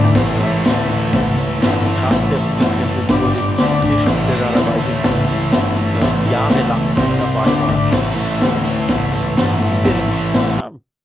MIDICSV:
0, 0, Header, 1, 5, 480
1, 0, Start_track
1, 0, Tempo, 488202
1, 154, Time_signature, 4, 2, 24, 8
1, 4474, Tempo, 483092
1, 10491, End_track
2, 0, Start_track
2, 0, Title_t, "Transistor combo organ"
2, 0, Program_c, 0, 18
2, 0, Note_on_c, 0, 62, 74
2, 0, Note_on_c, 0, 69, 67
2, 0, Note_on_c, 0, 74, 81
2, 118, Note_on_c, 0, 64, 78
2, 120, Note_off_c, 0, 69, 0
2, 131, Note_on_c, 0, 69, 67
2, 136, Note_on_c, 0, 73, 81
2, 139, Note_off_c, 0, 74, 0
2, 141, Note_off_c, 0, 62, 0
2, 2979, Note_off_c, 0, 64, 0
2, 2986, Note_off_c, 0, 69, 0
2, 2988, Note_off_c, 0, 73, 0
2, 3058, Note_on_c, 0, 62, 69
2, 3058, Note_on_c, 0, 67, 67
2, 3068, Note_on_c, 0, 74, 87
2, 3525, Note_off_c, 0, 62, 0
2, 3526, Note_off_c, 0, 67, 0
2, 3529, Note_off_c, 0, 74, 0
2, 3537, Note_on_c, 0, 62, 77
2, 3541, Note_on_c, 0, 69, 65
2, 3541, Note_on_c, 0, 74, 86
2, 3951, Note_off_c, 0, 69, 0
2, 3962, Note_on_c, 0, 69, 69
2, 3968, Note_on_c, 0, 64, 80
2, 3970, Note_on_c, 0, 73, 88
2, 4005, Note_off_c, 0, 62, 0
2, 4007, Note_off_c, 0, 74, 0
2, 6825, Note_off_c, 0, 69, 0
2, 6827, Note_off_c, 0, 64, 0
2, 6828, Note_off_c, 0, 73, 0
2, 6863, Note_on_c, 0, 72, 81
2, 6871, Note_on_c, 0, 60, 71
2, 6875, Note_on_c, 0, 67, 68
2, 7335, Note_on_c, 0, 62, 73
2, 7352, Note_off_c, 0, 72, 0
2, 7352, Note_on_c, 0, 74, 88
2, 7354, Note_on_c, 0, 69, 67
2, 7356, Note_off_c, 0, 60, 0
2, 7358, Note_off_c, 0, 67, 0
2, 7824, Note_off_c, 0, 69, 0
2, 7828, Note_off_c, 0, 62, 0
2, 7833, Note_on_c, 0, 64, 78
2, 7833, Note_on_c, 0, 73, 84
2, 7836, Note_off_c, 0, 74, 0
2, 7836, Note_on_c, 0, 69, 70
2, 10491, Note_off_c, 0, 64, 0
2, 10491, Note_off_c, 0, 69, 0
2, 10491, Note_off_c, 0, 73, 0
2, 10491, End_track
3, 0, Start_track
3, 0, Title_t, "Distorted electric guitar"
3, 0, Program_c, 1, 30
3, 0, Note_on_c, 1, 50, 83
3, 0, Note_on_c, 1, 57, 83
3, 0, Note_on_c, 1, 62, 94
3, 138, Note_off_c, 1, 50, 0
3, 142, Note_off_c, 1, 62, 0
3, 155, Note_on_c, 1, 45, 86
3, 163, Note_off_c, 1, 57, 0
3, 167, Note_on_c, 1, 52, 101
3, 167, Note_on_c, 1, 57, 121
3, 380, Note_off_c, 1, 45, 0
3, 386, Note_off_c, 1, 52, 0
3, 392, Note_on_c, 1, 45, 89
3, 397, Note_off_c, 1, 57, 0
3, 398, Note_on_c, 1, 52, 85
3, 409, Note_on_c, 1, 57, 99
3, 628, Note_off_c, 1, 45, 0
3, 633, Note_off_c, 1, 52, 0
3, 640, Note_on_c, 1, 45, 84
3, 644, Note_off_c, 1, 57, 0
3, 645, Note_on_c, 1, 52, 89
3, 656, Note_on_c, 1, 57, 103
3, 862, Note_off_c, 1, 45, 0
3, 863, Note_off_c, 1, 52, 0
3, 874, Note_on_c, 1, 45, 80
3, 874, Note_on_c, 1, 52, 74
3, 877, Note_off_c, 1, 57, 0
3, 889, Note_on_c, 1, 57, 91
3, 1085, Note_off_c, 1, 45, 0
3, 1089, Note_off_c, 1, 52, 0
3, 1097, Note_on_c, 1, 45, 82
3, 1099, Note_off_c, 1, 57, 0
3, 1101, Note_on_c, 1, 52, 89
3, 1111, Note_on_c, 1, 57, 104
3, 1318, Note_off_c, 1, 45, 0
3, 1321, Note_off_c, 1, 52, 0
3, 1329, Note_on_c, 1, 45, 89
3, 1333, Note_on_c, 1, 52, 98
3, 1340, Note_off_c, 1, 57, 0
3, 1352, Note_on_c, 1, 57, 107
3, 1549, Note_off_c, 1, 45, 0
3, 1557, Note_off_c, 1, 52, 0
3, 1561, Note_on_c, 1, 45, 93
3, 1569, Note_off_c, 1, 57, 0
3, 1569, Note_on_c, 1, 52, 95
3, 1581, Note_on_c, 1, 57, 90
3, 1803, Note_off_c, 1, 45, 0
3, 1815, Note_on_c, 1, 45, 74
3, 1818, Note_off_c, 1, 52, 0
3, 1823, Note_off_c, 1, 57, 0
3, 1829, Note_on_c, 1, 52, 91
3, 1835, Note_on_c, 1, 57, 88
3, 2035, Note_off_c, 1, 45, 0
3, 2047, Note_on_c, 1, 45, 98
3, 2048, Note_off_c, 1, 52, 0
3, 2048, Note_off_c, 1, 57, 0
3, 2060, Note_on_c, 1, 52, 96
3, 2060, Note_on_c, 1, 57, 108
3, 2299, Note_off_c, 1, 45, 0
3, 2311, Note_off_c, 1, 52, 0
3, 2311, Note_on_c, 1, 45, 91
3, 2321, Note_off_c, 1, 57, 0
3, 2323, Note_on_c, 1, 52, 91
3, 2333, Note_on_c, 1, 57, 98
3, 2522, Note_off_c, 1, 45, 0
3, 2533, Note_on_c, 1, 45, 99
3, 2537, Note_off_c, 1, 52, 0
3, 2539, Note_off_c, 1, 57, 0
3, 2549, Note_on_c, 1, 52, 98
3, 2551, Note_on_c, 1, 57, 96
3, 2772, Note_off_c, 1, 45, 0
3, 2784, Note_on_c, 1, 45, 78
3, 2785, Note_off_c, 1, 52, 0
3, 2797, Note_on_c, 1, 52, 80
3, 2799, Note_off_c, 1, 57, 0
3, 2811, Note_on_c, 1, 57, 98
3, 3016, Note_off_c, 1, 45, 0
3, 3022, Note_off_c, 1, 52, 0
3, 3029, Note_off_c, 1, 57, 0
3, 3030, Note_on_c, 1, 43, 92
3, 3036, Note_on_c, 1, 50, 100
3, 3043, Note_on_c, 1, 55, 115
3, 3271, Note_off_c, 1, 43, 0
3, 3280, Note_off_c, 1, 50, 0
3, 3283, Note_on_c, 1, 43, 89
3, 3287, Note_off_c, 1, 55, 0
3, 3292, Note_on_c, 1, 50, 108
3, 3298, Note_on_c, 1, 55, 99
3, 3505, Note_off_c, 1, 43, 0
3, 3509, Note_off_c, 1, 50, 0
3, 3512, Note_off_c, 1, 55, 0
3, 3538, Note_on_c, 1, 50, 93
3, 3541, Note_on_c, 1, 57, 97
3, 3560, Note_on_c, 1, 62, 102
3, 3744, Note_off_c, 1, 50, 0
3, 3756, Note_on_c, 1, 50, 87
3, 3757, Note_off_c, 1, 57, 0
3, 3761, Note_on_c, 1, 57, 89
3, 3764, Note_off_c, 1, 62, 0
3, 3775, Note_on_c, 1, 62, 93
3, 3979, Note_off_c, 1, 50, 0
3, 3983, Note_on_c, 1, 45, 104
3, 3990, Note_off_c, 1, 62, 0
3, 3994, Note_off_c, 1, 57, 0
3, 3998, Note_on_c, 1, 52, 107
3, 4012, Note_on_c, 1, 57, 116
3, 4217, Note_off_c, 1, 45, 0
3, 4226, Note_off_c, 1, 52, 0
3, 4229, Note_on_c, 1, 45, 90
3, 4234, Note_off_c, 1, 57, 0
3, 4238, Note_on_c, 1, 52, 92
3, 4246, Note_on_c, 1, 57, 96
3, 4460, Note_off_c, 1, 45, 0
3, 4472, Note_on_c, 1, 45, 85
3, 4478, Note_off_c, 1, 52, 0
3, 4486, Note_off_c, 1, 57, 0
3, 4490, Note_on_c, 1, 52, 104
3, 4497, Note_on_c, 1, 57, 101
3, 4720, Note_off_c, 1, 45, 0
3, 4726, Note_off_c, 1, 52, 0
3, 4732, Note_on_c, 1, 45, 83
3, 4734, Note_off_c, 1, 57, 0
3, 4738, Note_on_c, 1, 52, 75
3, 4746, Note_on_c, 1, 57, 95
3, 4970, Note_off_c, 1, 45, 0
3, 4970, Note_off_c, 1, 52, 0
3, 4981, Note_on_c, 1, 45, 88
3, 4982, Note_on_c, 1, 52, 96
3, 4984, Note_off_c, 1, 57, 0
3, 4996, Note_on_c, 1, 57, 100
3, 5194, Note_off_c, 1, 45, 0
3, 5206, Note_off_c, 1, 52, 0
3, 5206, Note_on_c, 1, 45, 91
3, 5218, Note_on_c, 1, 52, 103
3, 5219, Note_off_c, 1, 57, 0
3, 5231, Note_on_c, 1, 57, 101
3, 5426, Note_off_c, 1, 45, 0
3, 5437, Note_on_c, 1, 45, 91
3, 5438, Note_off_c, 1, 52, 0
3, 5443, Note_off_c, 1, 57, 0
3, 5450, Note_on_c, 1, 52, 92
3, 5455, Note_on_c, 1, 57, 96
3, 5684, Note_off_c, 1, 52, 0
3, 5685, Note_off_c, 1, 45, 0
3, 5696, Note_on_c, 1, 52, 89
3, 5697, Note_on_c, 1, 45, 85
3, 5699, Note_off_c, 1, 57, 0
3, 5710, Note_on_c, 1, 57, 99
3, 5902, Note_off_c, 1, 45, 0
3, 5913, Note_off_c, 1, 52, 0
3, 5914, Note_on_c, 1, 45, 99
3, 5920, Note_off_c, 1, 57, 0
3, 5925, Note_on_c, 1, 52, 100
3, 5931, Note_on_c, 1, 57, 114
3, 6148, Note_off_c, 1, 45, 0
3, 6157, Note_off_c, 1, 52, 0
3, 6160, Note_on_c, 1, 45, 88
3, 6168, Note_off_c, 1, 57, 0
3, 6169, Note_on_c, 1, 52, 92
3, 6179, Note_on_c, 1, 57, 100
3, 6398, Note_off_c, 1, 45, 0
3, 6406, Note_off_c, 1, 52, 0
3, 6407, Note_off_c, 1, 57, 0
3, 6410, Note_on_c, 1, 45, 94
3, 6418, Note_on_c, 1, 52, 95
3, 6419, Note_on_c, 1, 57, 92
3, 6651, Note_off_c, 1, 45, 0
3, 6653, Note_off_c, 1, 52, 0
3, 6663, Note_off_c, 1, 57, 0
3, 6663, Note_on_c, 1, 45, 89
3, 6664, Note_on_c, 1, 52, 79
3, 6675, Note_on_c, 1, 57, 84
3, 6858, Note_off_c, 1, 45, 0
3, 6862, Note_on_c, 1, 48, 97
3, 6872, Note_off_c, 1, 52, 0
3, 6876, Note_on_c, 1, 55, 99
3, 6880, Note_off_c, 1, 57, 0
3, 6884, Note_on_c, 1, 60, 101
3, 7094, Note_off_c, 1, 48, 0
3, 7106, Note_on_c, 1, 48, 100
3, 7113, Note_off_c, 1, 55, 0
3, 7121, Note_off_c, 1, 60, 0
3, 7125, Note_on_c, 1, 55, 100
3, 7133, Note_on_c, 1, 60, 110
3, 7339, Note_off_c, 1, 48, 0
3, 7343, Note_on_c, 1, 50, 95
3, 7348, Note_off_c, 1, 55, 0
3, 7352, Note_off_c, 1, 60, 0
3, 7355, Note_on_c, 1, 57, 112
3, 7364, Note_on_c, 1, 62, 112
3, 7573, Note_off_c, 1, 50, 0
3, 7585, Note_off_c, 1, 62, 0
3, 7585, Note_on_c, 1, 50, 82
3, 7587, Note_off_c, 1, 57, 0
3, 7590, Note_on_c, 1, 57, 77
3, 7597, Note_on_c, 1, 62, 86
3, 7815, Note_off_c, 1, 50, 0
3, 7819, Note_on_c, 1, 45, 100
3, 7824, Note_off_c, 1, 57, 0
3, 7824, Note_off_c, 1, 62, 0
3, 7828, Note_on_c, 1, 52, 102
3, 7833, Note_on_c, 1, 57, 102
3, 8033, Note_off_c, 1, 45, 0
3, 8035, Note_off_c, 1, 52, 0
3, 8045, Note_on_c, 1, 45, 100
3, 8047, Note_on_c, 1, 52, 92
3, 8051, Note_off_c, 1, 57, 0
3, 8063, Note_on_c, 1, 57, 102
3, 8284, Note_off_c, 1, 45, 0
3, 8285, Note_off_c, 1, 52, 0
3, 8296, Note_on_c, 1, 45, 89
3, 8297, Note_on_c, 1, 52, 105
3, 8302, Note_off_c, 1, 57, 0
3, 8314, Note_on_c, 1, 57, 107
3, 8526, Note_off_c, 1, 45, 0
3, 8538, Note_on_c, 1, 45, 87
3, 8540, Note_off_c, 1, 52, 0
3, 8543, Note_off_c, 1, 57, 0
3, 8552, Note_on_c, 1, 52, 80
3, 8555, Note_on_c, 1, 57, 84
3, 8781, Note_off_c, 1, 45, 0
3, 8785, Note_off_c, 1, 52, 0
3, 8793, Note_on_c, 1, 45, 83
3, 8795, Note_off_c, 1, 57, 0
3, 8797, Note_on_c, 1, 52, 98
3, 8806, Note_on_c, 1, 57, 90
3, 8997, Note_off_c, 1, 45, 0
3, 8998, Note_off_c, 1, 52, 0
3, 9009, Note_on_c, 1, 45, 90
3, 9010, Note_off_c, 1, 57, 0
3, 9010, Note_on_c, 1, 52, 97
3, 9022, Note_on_c, 1, 57, 103
3, 9245, Note_off_c, 1, 45, 0
3, 9250, Note_off_c, 1, 52, 0
3, 9257, Note_on_c, 1, 45, 97
3, 9262, Note_off_c, 1, 57, 0
3, 9262, Note_on_c, 1, 52, 95
3, 9274, Note_on_c, 1, 57, 99
3, 9477, Note_off_c, 1, 45, 0
3, 9488, Note_off_c, 1, 52, 0
3, 9489, Note_on_c, 1, 45, 78
3, 9500, Note_on_c, 1, 52, 89
3, 9501, Note_off_c, 1, 57, 0
3, 9513, Note_on_c, 1, 57, 92
3, 9724, Note_off_c, 1, 45, 0
3, 9736, Note_on_c, 1, 45, 110
3, 9738, Note_off_c, 1, 52, 0
3, 9746, Note_off_c, 1, 57, 0
3, 9750, Note_on_c, 1, 52, 103
3, 9758, Note_on_c, 1, 57, 109
3, 9957, Note_off_c, 1, 45, 0
3, 9957, Note_off_c, 1, 52, 0
3, 9968, Note_on_c, 1, 52, 103
3, 9969, Note_on_c, 1, 45, 89
3, 9977, Note_off_c, 1, 57, 0
3, 9989, Note_on_c, 1, 57, 99
3, 10198, Note_off_c, 1, 45, 0
3, 10210, Note_off_c, 1, 52, 0
3, 10210, Note_on_c, 1, 45, 88
3, 10215, Note_off_c, 1, 57, 0
3, 10222, Note_on_c, 1, 52, 99
3, 10227, Note_on_c, 1, 57, 102
3, 10452, Note_off_c, 1, 45, 0
3, 10467, Note_off_c, 1, 52, 0
3, 10472, Note_off_c, 1, 57, 0
3, 10491, End_track
4, 0, Start_track
4, 0, Title_t, "Fingered electric bass"
4, 0, Program_c, 2, 33
4, 0, Note_on_c, 2, 38, 86
4, 122, Note_off_c, 2, 38, 0
4, 150, Note_on_c, 2, 33, 98
4, 602, Note_off_c, 2, 33, 0
4, 639, Note_on_c, 2, 38, 87
4, 1088, Note_off_c, 2, 38, 0
4, 1115, Note_on_c, 2, 37, 89
4, 1566, Note_off_c, 2, 37, 0
4, 1605, Note_on_c, 2, 31, 91
4, 2051, Note_off_c, 2, 31, 0
4, 2074, Note_on_c, 2, 33, 102
4, 2525, Note_off_c, 2, 33, 0
4, 2583, Note_on_c, 2, 30, 96
4, 3020, Note_off_c, 2, 30, 0
4, 3039, Note_on_c, 2, 31, 99
4, 3486, Note_off_c, 2, 31, 0
4, 3541, Note_on_c, 2, 38, 87
4, 3977, Note_off_c, 2, 38, 0
4, 4001, Note_on_c, 2, 33, 104
4, 4445, Note_off_c, 2, 33, 0
4, 4488, Note_on_c, 2, 38, 93
4, 4932, Note_off_c, 2, 38, 0
4, 4965, Note_on_c, 2, 37, 90
4, 5412, Note_off_c, 2, 37, 0
4, 5446, Note_on_c, 2, 31, 87
4, 5893, Note_off_c, 2, 31, 0
4, 5928, Note_on_c, 2, 33, 103
4, 6374, Note_off_c, 2, 33, 0
4, 6418, Note_on_c, 2, 37, 96
4, 6859, Note_off_c, 2, 37, 0
4, 6888, Note_on_c, 2, 36, 94
4, 7334, Note_off_c, 2, 36, 0
4, 7373, Note_on_c, 2, 38, 86
4, 7817, Note_off_c, 2, 38, 0
4, 7830, Note_on_c, 2, 33, 102
4, 8284, Note_off_c, 2, 33, 0
4, 8318, Note_on_c, 2, 38, 94
4, 8768, Note_off_c, 2, 38, 0
4, 8786, Note_on_c, 2, 37, 84
4, 9240, Note_off_c, 2, 37, 0
4, 9281, Note_on_c, 2, 31, 91
4, 9728, Note_off_c, 2, 31, 0
4, 9750, Note_on_c, 2, 33, 98
4, 10201, Note_off_c, 2, 33, 0
4, 10234, Note_on_c, 2, 33, 93
4, 10491, Note_off_c, 2, 33, 0
4, 10491, End_track
5, 0, Start_track
5, 0, Title_t, "Drums"
5, 36, Note_on_c, 9, 43, 93
5, 134, Note_off_c, 9, 43, 0
5, 149, Note_on_c, 9, 36, 116
5, 149, Note_on_c, 9, 46, 67
5, 149, Note_on_c, 9, 49, 97
5, 149, Note_on_c, 9, 54, 74
5, 152, Note_on_c, 9, 38, 122
5, 247, Note_off_c, 9, 36, 0
5, 247, Note_off_c, 9, 46, 0
5, 247, Note_off_c, 9, 49, 0
5, 247, Note_off_c, 9, 54, 0
5, 250, Note_off_c, 9, 38, 0
5, 394, Note_on_c, 9, 54, 75
5, 492, Note_off_c, 9, 54, 0
5, 631, Note_on_c, 9, 54, 97
5, 639, Note_on_c, 9, 46, 65
5, 642, Note_on_c, 9, 38, 111
5, 729, Note_off_c, 9, 54, 0
5, 737, Note_off_c, 9, 46, 0
5, 740, Note_off_c, 9, 38, 0
5, 875, Note_on_c, 9, 54, 74
5, 973, Note_off_c, 9, 54, 0
5, 1113, Note_on_c, 9, 36, 116
5, 1114, Note_on_c, 9, 46, 63
5, 1117, Note_on_c, 9, 38, 105
5, 1117, Note_on_c, 9, 54, 27
5, 1211, Note_off_c, 9, 36, 0
5, 1212, Note_off_c, 9, 46, 0
5, 1215, Note_off_c, 9, 38, 0
5, 1216, Note_off_c, 9, 54, 0
5, 1351, Note_on_c, 9, 54, 74
5, 1449, Note_off_c, 9, 54, 0
5, 1592, Note_on_c, 9, 46, 64
5, 1595, Note_on_c, 9, 38, 119
5, 1596, Note_on_c, 9, 54, 95
5, 1691, Note_off_c, 9, 46, 0
5, 1694, Note_off_c, 9, 38, 0
5, 1695, Note_off_c, 9, 54, 0
5, 1856, Note_on_c, 9, 54, 28
5, 1954, Note_off_c, 9, 54, 0
5, 2067, Note_on_c, 9, 46, 60
5, 2070, Note_on_c, 9, 38, 121
5, 2071, Note_on_c, 9, 54, 66
5, 2074, Note_on_c, 9, 36, 127
5, 2166, Note_off_c, 9, 46, 0
5, 2169, Note_off_c, 9, 38, 0
5, 2170, Note_off_c, 9, 54, 0
5, 2172, Note_off_c, 9, 36, 0
5, 2317, Note_on_c, 9, 54, 74
5, 2415, Note_off_c, 9, 54, 0
5, 2556, Note_on_c, 9, 46, 62
5, 2558, Note_on_c, 9, 54, 99
5, 2559, Note_on_c, 9, 38, 116
5, 2655, Note_off_c, 9, 46, 0
5, 2657, Note_off_c, 9, 38, 0
5, 2657, Note_off_c, 9, 54, 0
5, 2791, Note_on_c, 9, 54, 81
5, 2889, Note_off_c, 9, 54, 0
5, 3034, Note_on_c, 9, 46, 61
5, 3037, Note_on_c, 9, 38, 118
5, 3039, Note_on_c, 9, 36, 119
5, 3040, Note_on_c, 9, 54, 28
5, 3132, Note_off_c, 9, 46, 0
5, 3135, Note_off_c, 9, 38, 0
5, 3137, Note_off_c, 9, 36, 0
5, 3138, Note_off_c, 9, 54, 0
5, 3286, Note_on_c, 9, 54, 76
5, 3384, Note_off_c, 9, 54, 0
5, 3520, Note_on_c, 9, 46, 70
5, 3520, Note_on_c, 9, 54, 102
5, 3523, Note_on_c, 9, 38, 114
5, 3618, Note_off_c, 9, 46, 0
5, 3618, Note_off_c, 9, 54, 0
5, 3621, Note_off_c, 9, 38, 0
5, 3760, Note_on_c, 9, 36, 83
5, 3781, Note_on_c, 9, 54, 30
5, 3858, Note_off_c, 9, 36, 0
5, 3879, Note_off_c, 9, 54, 0
5, 3994, Note_on_c, 9, 49, 105
5, 3997, Note_on_c, 9, 38, 119
5, 3998, Note_on_c, 9, 36, 109
5, 4001, Note_on_c, 9, 54, 72
5, 4092, Note_off_c, 9, 49, 0
5, 4095, Note_off_c, 9, 38, 0
5, 4096, Note_off_c, 9, 36, 0
5, 4100, Note_off_c, 9, 54, 0
5, 4248, Note_on_c, 9, 54, 83
5, 4347, Note_off_c, 9, 54, 0
5, 4471, Note_on_c, 9, 46, 68
5, 4474, Note_on_c, 9, 38, 110
5, 4487, Note_on_c, 9, 54, 110
5, 4570, Note_off_c, 9, 46, 0
5, 4573, Note_off_c, 9, 38, 0
5, 4587, Note_off_c, 9, 54, 0
5, 4723, Note_on_c, 9, 54, 74
5, 4822, Note_off_c, 9, 54, 0
5, 4957, Note_on_c, 9, 46, 68
5, 4960, Note_on_c, 9, 38, 119
5, 4964, Note_on_c, 9, 36, 115
5, 4970, Note_on_c, 9, 54, 26
5, 5056, Note_off_c, 9, 46, 0
5, 5059, Note_off_c, 9, 38, 0
5, 5063, Note_off_c, 9, 36, 0
5, 5070, Note_off_c, 9, 54, 0
5, 5200, Note_on_c, 9, 54, 77
5, 5300, Note_off_c, 9, 54, 0
5, 5436, Note_on_c, 9, 54, 93
5, 5438, Note_on_c, 9, 46, 66
5, 5441, Note_on_c, 9, 38, 112
5, 5535, Note_off_c, 9, 54, 0
5, 5537, Note_off_c, 9, 46, 0
5, 5540, Note_off_c, 9, 38, 0
5, 5690, Note_on_c, 9, 54, 30
5, 5789, Note_off_c, 9, 54, 0
5, 5925, Note_on_c, 9, 54, 76
5, 5929, Note_on_c, 9, 36, 118
5, 5929, Note_on_c, 9, 46, 61
5, 5932, Note_on_c, 9, 38, 119
5, 6024, Note_off_c, 9, 54, 0
5, 6028, Note_off_c, 9, 36, 0
5, 6029, Note_off_c, 9, 46, 0
5, 6032, Note_off_c, 9, 38, 0
5, 6161, Note_on_c, 9, 54, 77
5, 6261, Note_off_c, 9, 54, 0
5, 6404, Note_on_c, 9, 54, 111
5, 6405, Note_on_c, 9, 46, 62
5, 6408, Note_on_c, 9, 38, 116
5, 6503, Note_off_c, 9, 54, 0
5, 6504, Note_off_c, 9, 46, 0
5, 6507, Note_off_c, 9, 38, 0
5, 6635, Note_on_c, 9, 54, 83
5, 6734, Note_off_c, 9, 54, 0
5, 6872, Note_on_c, 9, 54, 27
5, 6877, Note_on_c, 9, 46, 63
5, 6880, Note_on_c, 9, 36, 116
5, 6880, Note_on_c, 9, 38, 116
5, 6972, Note_off_c, 9, 54, 0
5, 6976, Note_off_c, 9, 46, 0
5, 6979, Note_off_c, 9, 38, 0
5, 6980, Note_off_c, 9, 36, 0
5, 7114, Note_on_c, 9, 54, 83
5, 7213, Note_off_c, 9, 54, 0
5, 7342, Note_on_c, 9, 54, 97
5, 7364, Note_on_c, 9, 46, 64
5, 7367, Note_on_c, 9, 38, 117
5, 7441, Note_off_c, 9, 54, 0
5, 7463, Note_off_c, 9, 46, 0
5, 7466, Note_off_c, 9, 38, 0
5, 7592, Note_on_c, 9, 36, 79
5, 7593, Note_on_c, 9, 54, 28
5, 7692, Note_off_c, 9, 36, 0
5, 7692, Note_off_c, 9, 54, 0
5, 7821, Note_on_c, 9, 57, 101
5, 7824, Note_on_c, 9, 38, 117
5, 7830, Note_on_c, 9, 36, 124
5, 7836, Note_on_c, 9, 54, 75
5, 7920, Note_off_c, 9, 57, 0
5, 7923, Note_off_c, 9, 38, 0
5, 7929, Note_off_c, 9, 36, 0
5, 7936, Note_off_c, 9, 54, 0
5, 8075, Note_on_c, 9, 54, 77
5, 8174, Note_off_c, 9, 54, 0
5, 8305, Note_on_c, 9, 54, 110
5, 8311, Note_on_c, 9, 46, 70
5, 8314, Note_on_c, 9, 38, 114
5, 8404, Note_off_c, 9, 54, 0
5, 8411, Note_off_c, 9, 46, 0
5, 8414, Note_off_c, 9, 38, 0
5, 8549, Note_on_c, 9, 54, 79
5, 8648, Note_off_c, 9, 54, 0
5, 8781, Note_on_c, 9, 46, 63
5, 8784, Note_on_c, 9, 38, 114
5, 8785, Note_on_c, 9, 36, 118
5, 8793, Note_on_c, 9, 54, 30
5, 8880, Note_off_c, 9, 46, 0
5, 8883, Note_off_c, 9, 38, 0
5, 8884, Note_off_c, 9, 36, 0
5, 8892, Note_off_c, 9, 54, 0
5, 9035, Note_on_c, 9, 54, 77
5, 9135, Note_off_c, 9, 54, 0
5, 9263, Note_on_c, 9, 46, 62
5, 9266, Note_on_c, 9, 38, 114
5, 9274, Note_on_c, 9, 54, 93
5, 9363, Note_off_c, 9, 46, 0
5, 9366, Note_off_c, 9, 38, 0
5, 9374, Note_off_c, 9, 54, 0
5, 9534, Note_on_c, 9, 54, 29
5, 9634, Note_off_c, 9, 54, 0
5, 9734, Note_on_c, 9, 46, 59
5, 9737, Note_on_c, 9, 38, 123
5, 9744, Note_on_c, 9, 36, 115
5, 9750, Note_on_c, 9, 54, 70
5, 9833, Note_off_c, 9, 46, 0
5, 9836, Note_off_c, 9, 38, 0
5, 9843, Note_off_c, 9, 36, 0
5, 9850, Note_off_c, 9, 54, 0
5, 9993, Note_on_c, 9, 54, 72
5, 10093, Note_off_c, 9, 54, 0
5, 10226, Note_on_c, 9, 46, 61
5, 10229, Note_on_c, 9, 38, 124
5, 10230, Note_on_c, 9, 54, 106
5, 10325, Note_off_c, 9, 46, 0
5, 10328, Note_off_c, 9, 38, 0
5, 10330, Note_off_c, 9, 54, 0
5, 10491, End_track
0, 0, End_of_file